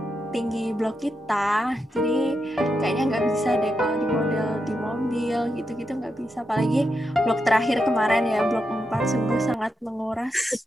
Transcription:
0.00 1.69 D#3 soft
0.00 1.68 G3 soft
0.00 1.69 A#3 medium
0.00 1.68 D4 medium
0.00 1.68 D#4 medium
0.00 1.69 G4 medium
0.00 1.69 A#4 medium
1.96 2.55 D#4 medium
1.96 2.60 A#4 medium
2.58 4.10 G#2 soft
2.58 4.10 D#3 soft
2.58 4.11 B3 medium
2.58 3.17 G#4 medium
2.58 3.21 D5 medium
3.17 3.49 G#4 medium
3.17 3.47 D#5 medium
3.49 3.80 G4 medium
3.49 3.81 D#5 medium
3.79 4.10 D#4 medium
3.79 4.12 B4 medium
4.09 4.99 G#2 soft
4.09 5.00 D#3 soft
4.09 5.00 B3 soft
4.09 6.53 D4 soft
4.09 6.51 A#4 medium
6.56 8.97 C3 soft
6.56 8.98 D#3 soft
6.56 8.98 D#4 soft
7.16 7.76 G#4 medium
7.16 7.74 F5 medium
7.78 8.08 G4 medium
7.78 8.07 D#5 medium
8.08 8.17 G4 medium
8.08 8.15 D5 medium
8.39 8.98 F4 medium
8.39 9.03 D5 medium
9.00 9.54 C3 soft
9.00 9.54 G3 soft
9.00 9.31 D#4 medium
9.00 9.07 C5 medium
9.30 9.54 D#4 medium
9.30 9.54 C5 medium

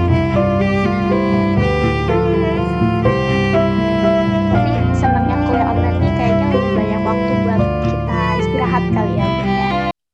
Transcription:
0.00 0.13 A#1 soft
0.00 0.13 F2 soft
0.00 0.13 C4 soft
0.00 0.13 D4 soft
0.00 0.13 A#4 medium
0.00 0.13 C5 medium
0.09 1.54 C2 medium
0.09 0.36 E4 medium
0.34 0.74 G2 soft
0.34 0.63 F4 medium
0.34 1.05 D5 medium
0.59 0.99 G3 soft
0.59 0.87 G4 medium
0.83 1.08 A3 soft
0.83 1.13 F4 medium
1.08 1.49 G3 soft
1.08 1.59 E4 medium
1.08 1.57 C5 medium
1.32 1.58 G2 soft
1.57 3.02 D2 medium
1.57 2.10 G4 medium
1.57 2.06 B4 medium
1.83 2.23 A2 soft
2.06 2.47 F3 soft
2.06 2.35 F4 medium
2.06 2.78 A4 medium
2.31 2.57 G3 soft
2.31 2.59 E4 medium
2.56 2.96 F3 soft
2.56 3.05 F4 medium
2.81 3.06 A2 soft
3.05 4.49 C2 medium
3.05 3.56 G4 medium
3.05 3.51 C5 medium
3.28 3.69 G2 soft
3.53 3.94 G3 soft
3.53 4.56 E4 medium
3.53 4.00 E5 medium
3.77 4.04 A3 soft
4.02 4.43 G3 soft
4.02 4.50 E5 medium
4.27 4.53 G2 soft
4.51 5.96 A#1 medium
4.55 4.81 D4 medium
4.55 5.00 F5 medium
4.77 5.17 F2 soft
4.77 5.06 C4 soft
5.03 5.31 A#3 soft
5.03 5.42 C4 soft
5.03 5.49 G5 medium
5.25 5.51 D4 soft
5.25 5.55 D4 soft
5.51 5.91 C4 soft
5.51 5.78 C4 soft
5.51 5.99 F5 medium
5.75 6.01 F2 soft
5.75 6.02 D4 soft
6.01 7.53 C2 soft
6.01 6.54 E4 soft
6.25 6.67 G2 soft
6.25 6.51 E5 medium
6.52 6.94 G3 soft
6.52 6.78 G4 soft
6.52 7.01 C5 medium
6.77 7.04 A3 soft
6.77 7.55 E4 soft
7.04 7.47 G3 soft
7.04 7.55 B4 soft
7.32 7.58 G2 soft
7.56 9.16 D2 soft
7.56 8.05 F4 soft
7.56 8.89 D5 medium
7.84 8.28 A2 soft
8.10 8.54 F3 soft
8.10 8.41 B4 soft
8.37 8.65 G3 soft
8.37 8.67 A4 soft
8.64 9.08 F3 soft
8.64 8.92 G4 soft
8.90 9.18 A2 soft
8.90 9.19 F4 soft
9.16 9.91 C2 soft
9.16 9.43 E4 soft
9.21 9.73 B3 soft
9.43 9.85 G3 soft
9.43 9.72 G4 soft
9.69 9.91 D4 soft
9.69 9.91 F4 soft
9.69 9.91 B4 soft

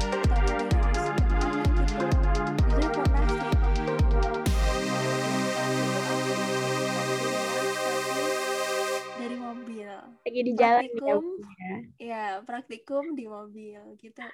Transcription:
0.00 0.67 G3 medium
0.00 0.69 D4 medium
0.00 0.69 A#4 medium
0.00 closed hi-hat medium
0.12 0.33 G4 medium
0.12 0.33 A#4 medium
0.12 0.33 C5 medium
0.12 closed hi-hat soft
0.24 kick loud
0.24 closed hi-hat medium
0.36 0.61 G4 medium
0.36 0.61 A#4 medium
0.36 0.61 F5 loud
0.36 closed hi-hat soft
0.48 closed hi-hat medium
0.59 closed hi-hat soft
0.71 2.57 D3 medium
0.71 2.57 G#3 medium
0.71 2.57 F4 medium
0.71 0.91 F4 medium
0.71 0.91 G#4 medium
0.71 0.91 D5 loud
0.71 kick medium
0.71 closed hi-hat medium
0.83 closed hi-hat soft
0.94 1.27 F4 medium
0.94 1.27 G#4 medium
0.94 1.27 F5 medium
0.94 closed hi-hat medium
1.06 closed hi-hat soft
1.18 kick loud
1.18 closed hi-hat medium
1.30 1.62 F4 medium
1.30 1.62 G#4 medium
1.30 1.62 F5 medium
1.30 closed hi-hat soft
1.41 closed hi-hat medium
1.53 closed hi-hat soft
1.65 1.80 F4 medium
1.65 1.80 G#4 medium
1.65 1.80 F5 medium
1.65 kick loud
1.65 closed hi-hat medium
1.77 closed hi-hat soft
1.88 closed hi-hat medium
2.00 2.21 F4 medium
2.00 2.21 G#4 medium
2.00 2.21 C5 medium
2.00 closed hi-hat soft
2.12 kick loud
2.12 closed hi-hat medium
2.23 2.48 F4 medium
2.23 2.48 G#4 medium
2.23 2.48 F5 medium
2.23 closed hi-hat soft
2.35 closed hi-hat medium
2.47 closed hi-hat soft
2.59 4.44 D#3 medium
2.59 4.44 A#3 medium
2.59 2.79 G4 medium
2.59 4.44 G4 medium
2.59 2.78 A#4 medium
2.59 2.78 D#5 loud
2.59 kick loud
2.59 closed hi-hat medium
2.70 closed hi-hat soft
2.82 3.14 G4 medium
2.82 3.14 A#4 medium
2.82 3.14 F5 medium
2.82 closed hi-hat medium
2.94 closed hi-hat soft
3.05 kick loud
3.05 closed hi-hat medium
3.17 3.49 G4 medium
3.17 3.49 A#4 medium
3.17 3.49 F5 medium
3.17 closed hi-hat soft
3.29 closed hi-hat medium
3.41 closed hi-hat soft
3.52 3.68 G4 medium
3.52 3.68 F5 medium
3.52 kick loud
3.52 closed hi-hat medium
3.64 closed hi-hat soft
3.76 closed hi-hat medium
3.87 4.08 G4 medium
3.87 4.08 A#4 medium
3.87 4.08 C5 medium
3.87 closed hi-hat soft
3.99 kick loud
3.99 closed hi-hat medium
4.11 4.36 G4 medium
4.11 4.36 A#4 medium
4.11 4.36 F5 medium
4.11 closed hi-hat soft
4.23 closed hi-hat medium
4.34 closed hi-hat soft
4.46 8.97 C3 medium
4.46 8.97 G3 medium
4.46 8.97 D#4 medium
4.46 8.97 G4 medium
4.46 8.97 C5 medium
4.46 8.97 D#5 medium
4.46 kick medium
4.46 snare medium
4.46 open hi-hat medium

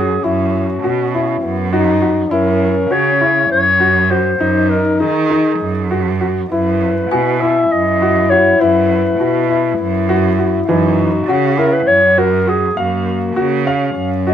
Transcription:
0.00 0.13 F#2 medium
0.00 1.45 C#4 medium
0.00 0.14 F#4 medium
0.00 0.25 G#4 medium
0.23 0.76 F#2 medium
0.23 0.64 E4 medium
0.23 2.02 F#4 medium
0.83 1.36 B2 medium
0.83 1.04 F#4 medium
1.14 1.54 E4 medium
1.42 2.21 F#2 medium
1.42 1.72 B3 medium
1.73 2.33 D#4 loud
1.73 1.92 F#4 medium
2.02 2.22 F#4 medium
2.31 2.84 F#2 medium
2.31 4.13 C#4 medium
2.31 2.71 E4 medium
2.31 2.94 A#4 medium
2.91 3.43 C#3 medium
2.91 3.11 F#4 medium
2.91 3.51 C#5 loud
3.21 3.61 E4 medium
3.50 4.29 F#2 medium
3.50 4.12 C#5 medium
3.80 4.00 F#4 medium
4.11 4.30 F#4 medium
4.11 4.71 C5 medium
4.39 4.92 F#2 medium
4.39 6.16 D#4 loud
4.39 4.81 D#4 medium
4.70 5.00 A#4 medium
5.00 5.53 D#3 medium
5.00 5.20 D#4 medium
5.00 6.17 G#4 medium
5.30 5.71 D#4 medium
5.60 6.40 F#2 medium
5.91 6.11 F#4 medium
6.21 6.41 F#4 medium
6.50 7.04 F#2 medium
6.50 10.70 E4 loud
6.50 6.92 E4 medium
6.50 7.43 B4 medium
7.11 7.64 B2 medium
7.11 7.32 F#4 medium
7.11 9.46 G#5 medium
7.41 7.82 E4 medium
7.41 7.73 E5 medium
7.71 8.50 F#2 medium
7.71 8.31 D#5 medium
8.02 8.22 F#4 medium
8.30 8.52 F#4 medium
8.30 8.62 C#5 medium
8.30 10.65 F#5 soft
8.60 9.13 F#2 medium
8.60 9.01 E4 medium
8.60 10.39 B4 medium
9.20 9.72 B2 medium
9.20 9.40 F#4 medium
9.50 9.90 E4 medium
9.79 10.57 F#2 loud
10.09 10.29 F#4 medium
10.39 10.59 F#4 medium
10.68 11.20 F#2 medium
10.68 11.08 E3 medium
10.68 11.30 D#4 medium
10.68 11.59 F#4 medium
11.27 11.80 C#3 medium
11.27 12.50 C#4 medium
11.27 11.48 F#4 medium
11.27 13.04 F#5 medium
11.58 11.98 E4 medium
11.58 11.75 A#4 medium
11.73 11.89 B4 medium
11.87 12.66 F#2 medium
11.87 12.20 C#5 medium
12.18 12.37 F#4 medium
12.18 12.50 A#4 medium
12.47 12.67 F#4 medium
12.47 12.78 G#4 medium
12.76 13.29 F#2 medium
12.76 13.68 A#3 medium
12.76 14.24 F#4 medium
12.76 13.17 F5 medium
13.36 13.89 C#3 medium
13.36 13.57 F#4 medium
13.67 14.34 C#4 medium
13.67 14.08 F5 medium
13.96 14.34 F#2 medium
14.27 14.34 F#4 medium
14.27 14.34 D#5 medium

